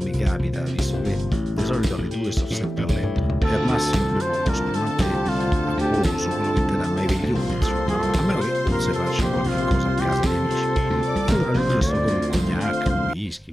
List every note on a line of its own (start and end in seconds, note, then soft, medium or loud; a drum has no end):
0.00 0.78 C3 medium
0.00 0.78 A#3 medium
0.00 0.79 F4 medium
0.00 0.80 C5 medium
0.00 closed hi-hat medium
0.14 0.24 C2 medium
0.14 closed hi-hat soft
0.27 kick loud
0.27 closed hi-hat medium
0.39 0.49 C2 medium
0.53 0.74 C3 medium
0.53 closed hi-hat soft
0.66 snare soft
0.66 closed hi-hat soft
0.78 1.00 C2 medium
0.78 0.89 C3 medium
0.78 0.89 A#3 medium
0.78 0.90 F4 medium
0.78 0.90 C5 medium
0.78 kick loud
0.78 snare loud
0.78 clap medium
0.78 tambourine medium
0.93 1.23 C3 medium
0.93 1.23 A#3 medium
0.93 1.24 F4 medium
0.93 1.24 C5 medium
1.05 1.27 G1 medium
1.05 open hi-hat medium
1.20 closed hi-hat medium
1.32 1.53 A1 medium
1.32 1.52 A3 medium
1.32 1.52 E4 medium
1.32 1.53 G4 medium
1.32 1.53 C#5 medium
1.32 kick loud
1.32 closed hi-hat medium
1.46 closed hi-hat soft
1.57 1.79 A1 loud
1.57 2.39 A3 medium
1.57 2.39 E4 medium
1.57 2.39 G4 medium
1.57 2.40 A4 loud
1.57 closed hi-hat medium
1.73 closed hi-hat soft
1.83 kick medium
1.83 snare loud
1.83 clap medium
1.83 tambourine loud
1.98 2.08 A1 medium
2.11 2.33 A2 loud
2.11 2.35 G5 medium
2.11 closed hi-hat medium
2.24 closed hi-hat soft
2.37 2.74 E5 medium
2.37 muted slap bass stroke soft
2.37 kick loud
2.37 snare soft
2.51 2.61 A2 medium
2.51 snare medium
2.64 high tom medium
2.77 2.88 A2 medium
2.77 2.89 D5 medium
2.77 high tom medium
2.89 3.18 G2 medium
2.89 3.00 A3 medium
2.89 3.00 E4 medium
2.89 3.00 G4 medium
2.89 3.01 C#5 medium
2.89 kick medium
2.89 mid tom medium
2.89 tambourine medium
3.03 3.33 A3 medium
3.03 3.34 E4 medium
3.03 3.34 G4 medium
3.03 3.34 C#5 medium
3.03 mid tom medium
3.16 3.37 C#2 loud
3.16 floor tom medium
3.30 floor tom medium
3.41 3.63 D2 loud
3.41 3.92 D3 medium
3.41 7.32 D3 medium
3.41 7.31 A3 medium
3.41 7.32 C4 medium
3.41 3.93 D4 medium
3.41 11.77 F4 medium
3.41 3.93 F4 medium
3.41 7.32 A4 medium
3.41 3.68 A4 loud
3.41 3.93 C5 medium
3.41 7.32 A5 loud
3.41 kick loud
3.41 crash loud
3.68 3.96 D2 loud
3.68 4.23 A4 loud
3.68 closed hi-hat medium
3.83 closed hi-hat medium
3.93 4.16 C2 medium
3.93 kick loud
3.93 snare loud
3.93 clap loud
3.93 tambourine loud
4.08 4.38 D3 medium
4.08 4.39 D4 medium
4.08 4.39 F4 medium
4.08 4.39 C5 medium
4.08 closed hi-hat soft
4.20 4.51 C5 loud
4.20 closed hi-hat medium
4.33 closed hi-hat soft
4.46 4.68 C2 loud
4.46 4.98 D3 medium
4.46 4.98 D4 medium
4.46 4.98 F4 medium
4.46 4.77 A#4 loud
4.46 4.99 D5 loud
4.46 kick loud
4.46 closed hi-hat medium
4.74 5.03 A4 medium
4.74 closed hi-hat medium
4.87 closed hi-hat soft
4.99 5.21 C2 loud
4.99 5.30 G4 loud
4.99 kick loud
4.99 snare loud
4.99 clap loud
4.99 tambourine medium
5.13 5.33 D3 medium
5.13 5.34 D4 medium
5.13 5.34 F4 medium
5.13 5.34 C5 medium
5.13 closed hi-hat soft
5.26 5.52 C2 loud
5.26 5.80 F4 loud
5.26 open hi-hat medium
5.39 5.59 D3 medium
5.39 5.60 D4 medium
5.39 5.60 F4 medium
5.39 5.60 C5 medium
5.39 closed hi-hat medium
5.52 5.73 D2 loud
5.52 kick loud
5.52 closed hi-hat medium
5.65 6.16 D3 medium
5.65 6.16 D4 medium
5.65 6.17 F4 medium
5.65 6.17 C5 medium
5.77 5.99 D2 loud
5.77 6.04 G4 loud
5.77 closed hi-hat medium
5.94 closed hi-hat medium
6.03 6.26 F2 medium
6.03 7.32 A4 loud
6.03 kick loud
6.03 snare loud
6.03 clap loud
6.03 tambourine loud
6.19 closed hi-hat soft
6.31 7.12 D3 medium
6.31 7.12 D4 medium
6.31 7.12 F4 medium
6.31 7.13 C5 medium
6.31 closed hi-hat medium
6.44 closed hi-hat soft
6.57 6.78 C2 medium
6.57 kick loud
6.57 closed hi-hat medium
6.84 closed hi-hat medium
6.97 closed hi-hat soft
7.09 kick loud
7.09 snare loud
7.09 clap loud
7.09 tambourine medium
7.23 7.33 D2 medium
7.34 7.47 C2 loud
7.34 8.09 C3 medium
7.34 11.77 C3 medium
7.34 11.77 G3 medium
7.34 8.09 A#3 medium
7.34 9.43 A#3 medium
7.34 8.09 F4 medium
7.34 10.98 C5 medium
7.34 8.09 C5 loud
7.34 10.98 C6 loud
7.34 open hi-hat medium
7.49 7.61 A#1 medium
7.49 closed hi-hat medium
7.61 7.83 C2 loud
7.61 7.87 A4 loud
7.61 kick loud
7.61 closed hi-hat medium
7.75 closed hi-hat soft
7.88 8.14 C2 loud
7.88 8.43 A4 loud
7.88 closed hi-hat medium
8.03 closed hi-hat medium
8.14 8.35 A#1 medium
8.14 kick loud
8.14 snare loud
8.14 clap medium
8.14 tambourine loud
8.27 8.58 C3 medium
8.27 8.58 A#3 medium
8.27 8.58 F4 medium
8.27 8.59 C5 medium
8.27 closed hi-hat soft
8.41 8.67 C5 loud
8.41 closed hi-hat medium
8.55 closed hi-hat soft
8.66 8.88 A#1 medium
8.66 9.17 C3 medium
8.66 9.17 A#3 medium
8.66 9.17 F4 medium
8.66 9.17 A#4 medium
8.66 kick loud
8.66 closed hi-hat medium
8.70 8.93 A#4 loud
8.93 9.18 A4 medium
8.93 closed hi-hat medium
9.06 closed hi-hat soft
9.19 9.40 A#1 medium
9.19 9.49 G4 medium
9.19 kick loud
9.19 snare loud
9.19 clap loud
9.19 tambourine loud
9.32 9.52 C3 medium
9.32 9.53 A#3 medium
9.32 9.53 F4 medium
9.32 9.53 C5 loud
9.32 closed hi-hat soft
9.44 9.66 A#1 medium
9.44 13.13 C4 medium
9.44 10.02 F4 loud
9.44 open hi-hat medium
9.58 9.79 C3 medium
9.58 9.79 A#3 medium
9.58 9.79 F4 medium
9.58 9.80 G4 medium
9.58 closed hi-hat medium
9.71 9.92 C2 loud
9.71 kick loud
9.71 closed hi-hat medium
9.85 10.35 C3 medium
9.85 10.36 A#3 medium
9.85 10.36 F4 medium
9.85 10.36 C5 medium
9.98 10.19 C2 loud
9.98 10.28 G4 loud
9.98 closed hi-hat medium
10.12 closed hi-hat medium
10.23 10.45 F2 medium
10.23 11.32 A4 loud
10.23 kick loud
10.23 snare loud
10.23 clap loud
10.23 tambourine loud
10.38 closed hi-hat soft
10.50 11.31 C3 medium
10.50 11.31 A#3 medium
10.50 11.31 F4 medium
10.50 11.32 C5 medium
10.50 closed hi-hat medium
10.63 closed hi-hat soft
10.76 10.87 C3 loud
10.76 kick loud
10.76 closed hi-hat medium
10.90 11.00 D2 medium
11.02 11.54 D5 medium
11.02 11.54 D6 medium
11.02 closed hi-hat medium
11.15 11.26 C2 medium
11.15 closed hi-hat medium
11.29 11.40 G1 loud
11.29 11.59 A#4 loud
11.29 kick loud
11.29 snare loud
11.29 clap loud
11.29 tambourine loud
11.43 closed hi-hat soft
11.54 11.70 A#1 loud
11.54 11.75 C3 medium
11.54 11.75 A#3 medium
11.54 11.76 F4 medium
11.54 11.76 C5 medium
11.54 11.82 C5 loud
11.54 open hi-hat medium
11.69 11.79 C2 medium
11.69 closed hi-hat medium
11.80 12.02 D2 loud
11.80 12.31 D3 medium
11.80 13.13 D3 medium
11.80 12.31 A3 medium
11.80 13.13 A3 medium
11.80 12.32 F4 medium
11.80 13.13 F4 medium
11.80 13.13 C5 medium
11.80 12.32 C5 medium
11.80 12.30 D5 loud
11.80 13.13 C6 medium
11.80 kick loud
11.80 closed hi-hat medium
11.95 closed hi-hat soft
12.08 12.36 D2 loud
12.08 closed hi-hat medium
12.22 closed hi-hat medium
12.33 12.55 C2 medium
12.33 kick loud
12.33 snare loud
12.33 clap medium
12.33 tambourine loud
12.47 12.77 D3 medium
12.47 12.77 A3 medium
12.47 12.78 F4 medium
12.47 12.78 D5 medium
12.61 12.86 F5 loud
12.61 closed hi-hat medium
12.73 closed hi-hat soft
12.86 13.07 C2 loud
12.86 13.13 D3 medium
12.86 13.13 A3 medium
12.86 13.13 F4 medium
12.86 13.13 C5 medium
12.86 13.13 F5 loud
12.86 kick loud
12.86 closed hi-hat medium